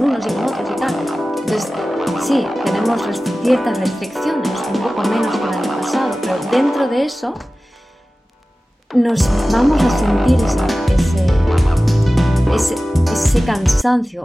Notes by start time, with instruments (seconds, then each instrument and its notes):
Already playing: wobble bass E1, ambient pad D4 G4 A4 B5, analog synth pad B4 E5 G5 D6
0.01 ambient pad E5
0.18 wobble bass G1
0.29 tine electric piano D4 E4 G4 B4, snare, closed hi-hat
0.48 closed hi-hat
0.59 tine electric piano D4 E4 G4 B4
0.77 wobble bass E2, closed hi-hat
0.88 wobble bass G1, snare, closed hi-hat
1.07 closed hi-hat
1.18 tine electric piano D4 E4 G4 B4
1.37 digital synth lead B4, closed hi-hat
1.48 wobble bass E1, digital synth lead B4, snare, closed hi-hat
1.67 closed hi-hat
1.77 tine electric piano D4 E4 G4 B4, digital synth lead A4
1.96 wobble bass E2, digital synth lead A4
2.07 snare, closed hi-hat
2.26 wobble bass A1, closed hi-hat
2.56 wobble bass B1, digital synth lead B4
2.67 tine electric piano D4 E4 G4 B4, digital synth lead B4, snare, closed hi-hat
2.85 closed hi-hat
2.96 wobble bass D2, tine electric piano D4 E4 G4 B4
3.15 closed hi-hat
3.26 snare, closed hi-hat
3.45 wobble bass E1, closed hi-hat
3.56 tine electric piano D4 E4 G4 B4
3.75 closed hi-hat
3.85 snare, closed hi-hat
4.04 closed hi-hat
4.15 tine electric piano D4 F#4 A4 B4
4.45 wobble bass B1, ambient pad D4, analog synth pad F#5 A5, snare, closed hi-hat
4.64 ambient pad F#5, closed hi-hat
4.74 ambient pad A4, snare
4.93 wobble bass D2
5.04 tine electric piano D4 F#4 A4 B4, snare, closed hi-hat
5.23 closed hi-hat
5.34 tine electric piano D4 F#4 A4 B4, snare
5.53 wobble bass B1, closed hi-hat
5.64 wobble bass D2, snare, closed hi-hat
5.82 closed hi-hat
5.93 tine electric piano D4 F#4 A4 B4, snare
6.12 closed hi-hat
6.23 wobble bass B1, snare, closed hi-hat
6.42 closed hi-hat
6.53 tine electric piano D4 F#4 A4 B4, snare
6.72 wobble bass B1
8.90 high tom
9.09 mid tom
9.20 wobble bass E1, tine electric piano D4 E4 G4 B4, kick, closed hi-hat, crash
9.39 closed hi-hat
9.47 ambient pad G4, tambourine
9.54 ambient pad E5
9.65 ambient pad B5
9.69 wobble bass G1
9.80 tine electric piano D4 E4 G4 B4, snare, closed hi-hat
9.99 closed hi-hat
10.09 tine electric piano D4 E4 G4 B4
10.28 fingered electric bass E2, closed hi-hat
10.39 wobble bass G1, closed hi-hat
10.58 closed hi-hat
10.69 tine electric piano D4 E4 G4 B4, snare, tambourine
10.88 digital synth lead B4, kick, closed hi-hat
10.98 fingered electric bass E2, digital synth lead B4, snare, closed hi-hat
11.17 closed hi-hat
11.28 tine electric piano D4 E4 G4 B4, digital synth lead A4, kick
11.47 wobble bass E2, digital synth lead A4
11.58 kick, snare, closed hi-hat
11.77 fingered electric bass A1, closed hi-hat
11.88 snare, tambourine
12.06 fingered electric bass B1, digital synth lead B4
12.17 tine electric piano D4 E4 G4 B4, digital synth lead B4, snare, closed hi-hat
12.36 closed hi-hat
12.47 wobble bass D2, tine electric piano D4 E4 G4 B4
12.66 closed hi-hat
12.77 closed hi-hat
12.95 fingered electric bass E2, closed hi-hat
13.06 tine electric piano D4 E4 G4 B4, tambourine
13.25 kick, snare, closed hi-hat
13.36 snare, closed hi-hat
13.55 closed hi-hat
13.66 tine electric piano D4 F#4 A4 B4, kick, snare